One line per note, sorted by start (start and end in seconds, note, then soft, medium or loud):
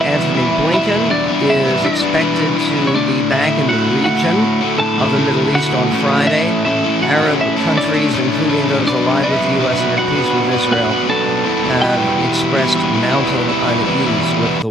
0.00 0.70 E2 medium
0.00 0.71 B2 medium
0.00 0.34 E3 medium
0.00 0.34 G3 loud
0.00 0.35 B3 medium
0.00 0.37 E4 loud
0.00 0.69 E4 medium
0.00 0.69 E5 loud
0.34 0.72 E3 medium
0.34 0.72 G3 medium
0.34 0.73 B3 medium
0.34 0.74 E4 medium
0.71 1.27 E2 loud
0.71 1.27 B2 loud
0.71 0.92 E3 loud
0.71 0.90 G3 loud
0.71 0.89 B3 loud
0.71 1.07 E4 medium
0.71 0.89 E4 loud
0.76 1.12 E5 medium
0.90 1.07 E3 medium
0.90 1.08 G3 medium
0.90 1.08 B3 medium
0.90 1.10 E4 medium
1.08 1.30 E3 medium
1.08 1.28 G3 medium
1.08 1.27 B3 medium
1.08 1.44 D4 medium
1.08 1.27 E4 medium
1.08 1.48 D5 medium
1.27 1.67 E3 medium
1.27 1.66 G3 medium
1.27 1.65 B3 medium
1.27 1.64 E4 medium
1.50 1.83 E4 medium
1.50 1.86 E5 loud
1.65 1.82 E3 medium
1.65 1.83 G3 medium
1.65 1.83 B3 medium
1.65 1.85 E4 medium
1.82 2.03 E3 medium
1.82 2.02 G3 medium
1.82 2.01 B3 medium
1.82 2.84 D4 medium
1.82 2.00 E4 medium
1.82 2.87 D5 medium
2.01 2.20 E3 medium
2.01 2.19 G3 medium
2.01 2.20 B3 medium
2.01 2.21 E4 medium
2.19 2.92 E2 loud
2.19 2.92 B2 medium
2.19 2.55 E3 medium
2.19 2.56 G3 loud
2.19 2.56 B3 loud
2.19 2.58 E4 loud
2.56 2.78 E3 medium
2.56 2.77 G3 medium
2.56 2.75 B3 medium
2.56 2.76 E4 medium
2.76 2.95 E3 medium
2.76 2.93 G3 medium
2.76 2.93 B3 medium
2.76 2.96 E4 medium
2.87 2.94 C#5 medium
2.94 3.67 D2 medium
2.94 3.30 A2 medium
2.94 3.31 D3 medium
2.94 3.32 A3 medium
2.94 3.29 D4 medium
2.94 3.34 E4 medium
2.94 3.33 D5 loud
3.31 3.68 A2 medium
3.31 3.68 D3 medium
3.31 3.70 A3 medium
3.31 3.66 E4 medium
3.31 3.70 E4 medium
3.31 3.69 E5 loud
3.68 4.24 D2 medium
3.68 4.04 A2 loud
3.68 3.88 D3 medium
3.68 3.88 A3 loud
3.68 3.86 E4 loud
3.68 4.03 F#4 medium
3.68 4.04 F#5 medium
3.86 4.04 D3 medium
3.86 4.06 A3 medium
3.86 4.07 E4 medium
4.04 4.61 A2 medium
4.04 4.25 D3 medium
4.04 4.25 A3 medium
4.04 4.22 E4 medium
4.04 4.75 F#4 medium
4.04 4.76 F#5 loud
4.23 4.62 D3 medium
4.23 4.62 A3 medium
4.23 4.59 E4 medium
4.61 4.79 D3 medium
4.61 4.81 A3 medium
4.61 4.81 E4 medium
4.78 5.16 A2 medium
4.78 5.00 D3 medium
4.78 5.00 A3 medium
4.78 4.97 E4 medium
4.78 5.49 A4 medium
4.78 5.56 A5 loud
4.98 5.17 D3 medium
4.98 5.18 A3 medium
4.98 5.17 E4 medium
5.17 5.89 D2 loud
5.17 5.53 A2 medium
5.17 5.54 D3 loud
5.17 5.56 A3 loud
5.17 5.56 E4 loud
5.54 5.89 A2 medium
5.54 5.74 D3 medium
5.54 5.73 A3 medium
5.54 5.71 E4 medium
5.54 6.25 F#4 medium
5.54 6.25 F#5 medium
5.72 5.90 D3 medium
5.72 5.93 A3 medium
5.72 5.89 E4 medium
5.91 6.64 A2 medium
5.91 6.64 E3 medium
5.91 6.28 A3 loud
5.91 6.28 C#4 medium
5.91 6.28 E4 loud
5.91 6.30 A4 medium
6.27 6.66 A3 medium
6.27 6.65 C#4 medium
6.27 6.62 E4 medium
6.27 6.66 E4 medium
6.27 6.68 A4 medium
6.27 6.62 E5 loud
6.65 7.21 A2 medium
6.65 7.21 E3 loud
6.65 6.85 A3 loud
6.65 6.84 C#4 loud
6.65 7.00 E4 medium
6.65 6.83 E4 loud
6.65 6.82 A4 loud
6.65 7.02 E5 medium
6.83 7.00 A3 medium
6.83 7.02 C#4 medium
6.83 7.03 E4 medium
6.83 7.03 A4 medium
7.02 7.22 A3 medium
7.02 7.22 C#4 medium
7.02 7.20 E4 medium
7.02 7.37 F#4 medium
7.02 7.19 A4 medium
7.02 7.40 F#5 medium
7.21 7.59 A3 medium
7.21 7.57 C#4 medium
7.21 7.57 E4 medium
7.21 7.55 A4 medium
7.40 7.74 E4 medium
7.40 7.78 E5 loud
7.57 7.74 A3 medium
7.57 7.75 C#4 medium
7.57 7.76 E4 medium
7.57 7.77 A4 medium
7.75 7.95 A3 medium
7.75 7.94 C#4 medium
7.75 8.84 D4 medium
7.75 7.93 E4 medium
7.75 7.92 A4 medium
7.75 8.86 D5 loud
7.94 8.12 A3 medium
7.94 8.12 C#4 medium
7.94 8.13 E4 medium
7.94 8.14 A4 medium
8.12 8.85 A2 medium
8.12 8.85 E3 medium
8.12 8.48 A3 loud
8.12 8.49 C#4 loud
8.12 8.50 E4 medium
8.12 8.51 A4 loud
8.49 8.69 A3 medium
8.49 8.69 C#4 medium
8.49 8.68 E4 medium
8.49 8.67 A4 medium
8.68 8.86 A3 medium
8.68 8.86 C#4 medium
8.68 8.85 E4 medium
8.68 8.85 A4 medium
8.87 9.59 B2 medium
8.87 9.59 F#3 medium
8.87 9.23 B3 medium
8.87 9.22 D4 medium
8.87 9.24 D4 loud
8.87 9.23 F#4 loud
8.87 9.25 B4 loud
8.87 9.25 D5 medium
9.23 9.60 B3 medium
9.23 9.61 D4 medium
9.23 9.94 E4 medium
9.23 9.61 F#4 medium
9.23 9.62 B4 medium
9.23 9.97 E5 loud
9.60 10.16 B2 loud
9.60 10.16 F#3 loud
9.60 9.81 B3 loud
9.60 9.80 D4 loud
9.60 9.79 F#4 loud
9.60 9.78 B4 loud
9.78 9.97 B3 medium
9.78 9.98 D4 medium
9.78 9.98 F#4 medium
9.78 9.99 B4 medium
9.97 10.17 B3 medium
9.97 10.17 D4 medium
9.97 10.68 F#4 medium
9.97 10.15 F#4 medium
9.97 10.14 B4 medium
9.97 10.68 F#5 loud
10.15 10.54 B3 medium
10.15 10.54 D4 medium
10.15 10.52 F#4 medium
10.15 10.51 B4 medium
10.52 10.70 B3 medium
10.52 10.72 D4 medium
10.52 10.72 F#4 medium
10.52 10.73 B4 medium
10.71 10.92 B3 medium
10.71 10.92 D4 medium
10.71 11.06 F#4 medium
10.71 10.90 F#4 medium
10.71 10.89 B4 medium
10.71 11.09 F#5 medium
10.90 11.08 B3 medium
10.90 11.09 D4 medium
10.90 11.09 F#4 medium
10.90 11.09 B4 medium
11.08 11.43 B2 medium
11.08 11.43 F#3 loud
11.08 11.44 B3 loud
11.08 11.45 D4 loud
11.08 11.44 F#4 loud
11.08 11.79 A4 medium
11.08 11.44 B4 loud
11.08 11.81 A5 medium
11.45 11.80 E2 loud
11.45 11.81 B2 medium
11.45 11.64 E3 medium
11.45 11.64 G3 medium
11.45 11.63 B3 medium
11.45 11.62 E4 loud
11.63 11.81 E3 medium
11.63 11.82 G3 medium
11.63 11.82 B3 medium
11.63 11.83 E4 medium
11.82 12.54 E2 medium
11.82 12.54 B2 loud
11.82 12.17 E3 medium
11.82 12.18 G3 medium
11.82 12.19 B3 loud
11.82 12.20 E4 loud
11.82 14.37 G4 medium
11.82 14.36 G5 medium
12.18 12.55 E3 medium
12.18 12.56 G3 medium
12.18 12.56 B3 medium
12.18 12.57 E4 medium
12.55 13.11 E2 medium
12.55 13.11 B2 loud
12.55 12.76 E3 loud
12.55 12.75 G3 loud
12.55 12.74 B3 loud
12.55 12.73 E4 loud
12.74 12.92 E3 medium
12.74 12.93 G3 medium
12.74 12.94 B3 medium
12.74 12.94 E4 medium
12.93 13.13 E3 medium
12.93 13.12 G3 medium
12.93 13.11 B3 medium
12.93 13.10 E4 medium
13.11 13.51 E3 medium
13.11 13.50 G3 medium
13.11 13.49 B3 medium
13.11 13.48 E4 medium
13.49 13.66 E3 medium
13.49 13.67 G3 medium
13.49 13.68 B3 medium
13.49 13.69 E4 medium
13.67 13.87 E3 medium
13.67 13.86 G3 medium
13.67 13.85 B3 medium
13.67 13.84 E4 medium
13.85 14.04 E3 medium
13.85 14.05 G3 medium
13.85 14.05 B3 medium
13.85 14.05 E4 medium
14.04 14.62 E2 medium
14.04 14.62 B2 loud
14.04 14.41 E3 loud
14.04 14.42 G3 loud
14.04 14.42 B3 medium
14.04 14.43 E4 loud
14.42 14.61 E3 medium
14.42 14.61 G3 medium
14.42 14.60 B3 medium
14.42 14.58 E4 medium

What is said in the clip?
Antony Blinken is expected to be back in the region of the Middle East on Friday. Arab countries, including those allied with the U.S. and at peace with Israel, have expressed mounting unease with the